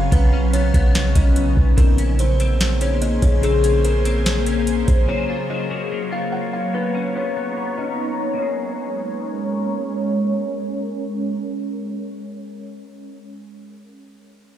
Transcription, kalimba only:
0.00 0.11 F5 medium
0.13 0.51 B4 loud
0.53 1.12 C#5 medium
1.16 1.35 D#5 medium
1.78 2.17 A#4 medium
2.20 2.78 C5 medium
2.81 3.01 C#5 medium
3.02 3.22 D#5 medium
3.22 3.42 C#5 medium
3.44 3.82 G#4 loud
3.85 4.84 A#4 medium
4.87 5.07 C5 medium
5.09 5.48 C#5 medium
5.50 6.08 D#5 medium
6.13 6.32 F5 medium
6.32 6.52 F#5 medium
6.53 6.73 F5 medium
6.75 7.13 B4 medium
7.15 7.74 C#5 medium
7.78 7.98 D#5 medium
8.40 9.60 C#5 medium

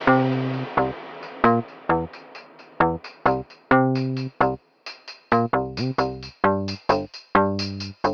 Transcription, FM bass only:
0.07 0.63 C3 loud
0.77 0.91 C2 medium
1.44 1.59 A#2 loud
1.89 2.05 E2 medium
2.80 2.96 E2 medium
3.26 3.41 C2 medium
3.71 4.27 C3 loud
4.41 4.54 C2 medium
5.32 5.46 A#2 medium
5.53 5.79 C2 medium
5.77 5.91 C3 loud
5.98 6.29 C2 medium
6.44 6.74 G2 medium
6.89 7.05 G1 medium
7.35 7.91 G2 loud
8.04 8.13 G1 medium

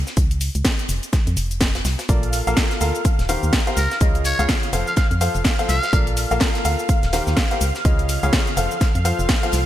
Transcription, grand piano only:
2.09 2.44 A#3 medium
2.09 2.44 F4 medium
2.09 2.44 A4 medium
2.09 2.44 A#4 medium
2.09 2.44 D5 medium
2.47 2.79 A#3 medium
2.47 2.79 F4 medium
2.47 2.79 A4 medium
2.47 2.79 A#4 medium
2.47 2.79 F5 loud
2.81 2.99 F4 medium
2.81 2.99 A4 medium
2.81 2.99 A#4 medium
2.81 2.99 F5 medium
3.29 3.56 D#3 medium
3.29 3.56 G4 medium
3.29 3.56 A#4 medium
3.29 3.56 C5 medium
3.29 3.56 F5 loud
3.67 3.76 G4 medium
3.67 3.76 A#4 medium
3.67 3.76 C5 medium
3.67 3.76 F5 loud
4.01 4.36 C#3 medium
4.01 4.36 F4 medium
4.01 4.36 G#4 medium
4.01 4.36 C#5 medium
4.01 4.36 D#5 medium
4.39 4.71 C#3 medium
4.39 4.71 F4 medium
4.39 4.71 G#4 medium
4.39 4.71 C#5 medium
4.39 4.71 F5 loud
4.73 4.91 F3 medium
4.73 4.91 F4 medium
4.73 4.91 A4 medium
4.73 4.91 C5 medium
4.73 4.91 F5 medium
5.21 5.48 F3 medium
5.21 5.48 F4 medium
5.21 5.48 A4 medium
5.21 5.48 C5 medium
5.21 5.48 F5 loud
5.59 5.74 F3 medium
5.59 5.74 F4 medium
5.59 5.74 A4 medium
5.59 5.74 C5 medium
5.59 5.74 F5 loud
5.93 6.28 A#3 medium
5.93 6.28 F4 medium
5.93 6.28 A4 medium
5.93 6.28 A#4 medium
5.93 6.28 D5 medium
6.31 6.63 A#3 loud
6.31 6.63 F4 medium
6.31 6.63 A4 medium
6.31 6.63 A#4 medium
6.31 6.63 F5 loud
6.65 6.83 F4 medium
6.65 6.83 A4 medium
6.65 6.83 A#4 medium
6.65 6.83 F5 loud
7.13 7.40 D#3 medium
7.13 7.40 G4 medium
7.13 7.40 A#4 medium
7.13 7.40 C5 medium
7.13 7.40 F5 medium
7.51 7.60 G4 medium
7.51 7.60 A#4 medium
7.51 7.60 C5 medium
7.51 7.60 F5 loud
7.85 8.20 C#3 medium
7.85 8.20 F4 medium
7.85 8.20 G#4 medium
7.85 8.20 C#5 medium
7.85 8.20 D#5 medium
8.23 8.55 C#3 loud
8.23 8.55 F4 medium
8.23 8.55 G#4 medium
8.23 8.55 C#5 medium
8.23 8.55 F5 loud
8.57 8.75 F3 medium
8.57 8.75 F4 medium
8.57 8.75 A4 medium
8.57 8.75 C5 medium
8.57 8.75 F5 medium
9.05 9.32 F3 medium
9.05 9.32 F4 medium
9.05 9.32 A4 medium
9.05 9.32 C5 medium
9.05 9.32 F5 loud
9.43 9.58 F3 medium
9.43 9.58 F4 medium
9.43 9.58 A4 medium
9.43 9.58 C5 medium
9.43 9.58 F5 loud

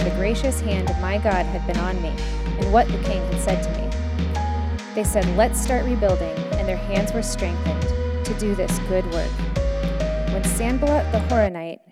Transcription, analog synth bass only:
0.00 0.46 G#1 loud
0.45 1.28 D#2 medium
1.31 2.15 G#1 medium
2.18 2.57 G#1 medium
2.62 3.94 G#1 loud
3.92 4.76 D#2 loud
5.05 6.06 A#1 loud
6.53 7.41 D#1 loud
7.40 8.23 D#2 loud
8.26 9.10 D#1 medium
9.14 9.53 G#1 medium
9.56 10.88 G#1 loud
10.87 11.49 D#2 medium

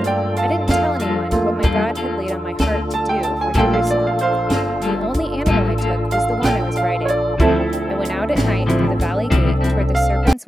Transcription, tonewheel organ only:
0.04 3.53 D4 medium
0.04 3.53 F4 medium
0.04 3.53 A4 medium
3.55 7.36 D4 medium
3.55 7.35 F4 medium
3.55 7.36 A4 medium
7.41 10.33 C4 medium
7.41 10.33 D4 medium
7.41 10.33 A4 medium

